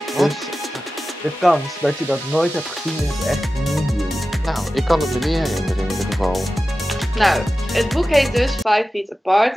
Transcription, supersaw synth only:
0.08 0.16 G#4 medium
0.19 0.28 G#5 loud
0.30 0.39 G#4 medium
0.42 0.50 G#4 medium
0.52 1.11 G#5 loud
2.99 3.08 G#5 loud
3.10 3.19 C#5 medium
3.22 3.30 C#5 medium
3.33 3.41 C#5 medium
3.44 3.52 A#5 medium
3.55 3.64 C#5 medium
3.66 3.75 C#5 medium
3.77 3.86 A#5 loud
3.88 3.97 C#5 medium
3.99 4.08 C#5 medium
4.11 4.69 A#5 loud
4.78 4.86 F#5 loud
4.89 4.98 F#4 medium
5.01 5.09 F#4 medium
5.12 5.20 F#4 medium
5.23 5.31 G#5 loud
5.34 5.42 F#4 medium
5.45 5.54 F#4 medium
5.56 5.65 G#5 loud
5.68 5.76 F#4 medium
5.79 5.87 F#4 medium
5.90 6.48 G#5 loud
6.57 6.66 G#5 loud
6.68 6.77 C#5 medium
6.80 6.88 C#5 medium
6.91 6.99 C#5 medium
7.02 7.10 A#5 loud
7.13 7.22 C#5 medium
7.24 7.33 C#5 medium
7.35 7.44 A#5 loud
7.47 7.55 C#5 medium
7.58 7.66 C#5 medium
7.69 8.27 A#5 loud
8.36 8.45 A#5 loud
8.47 8.56 C#5 medium
8.59 8.62 C#5 medium

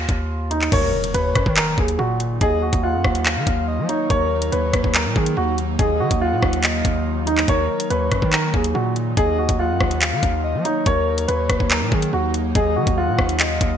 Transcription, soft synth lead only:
0.72 1.12 A#4 loud
1.15 1.54 C#5 medium
2.41 2.81 D#5 loud
2.83 3.23 F#5 medium
3.26 3.65 F5 medium
3.68 3.88 D#5 medium
3.89 4.09 C#5 medium
4.10 4.50 A#4 loud
4.52 4.92 C#5 loud
5.79 6.19 D#5 loud
6.22 6.61 F#5 medium
6.64 7.04 D#5 medium
7.48 7.88 A#4 loud
7.91 8.30 C#5 medium
9.17 9.57 D#5 loud
9.59 9.99 F#5 medium
10.02 10.41 F5 medium
10.44 10.64 D#5 medium
10.65 10.85 C#5 medium
10.86 11.26 A#4 loud
11.28 11.68 C#5 loud
12.55 12.95 D#5 loud
12.98 13.37 F#5 loud
13.40 13.77 D#5 medium

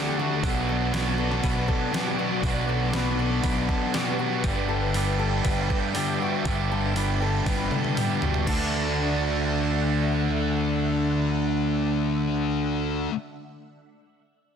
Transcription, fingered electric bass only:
0.43 1.39 B1 loud
1.44 1.66 B1 medium
2.43 3.40 B1 loud
3.44 3.66 B1 medium
4.44 5.41 G1 loud
5.45 5.67 G1 medium
6.45 7.42 G1 medium
7.46 7.68 G1 medium
8.47 13.07 D2 medium

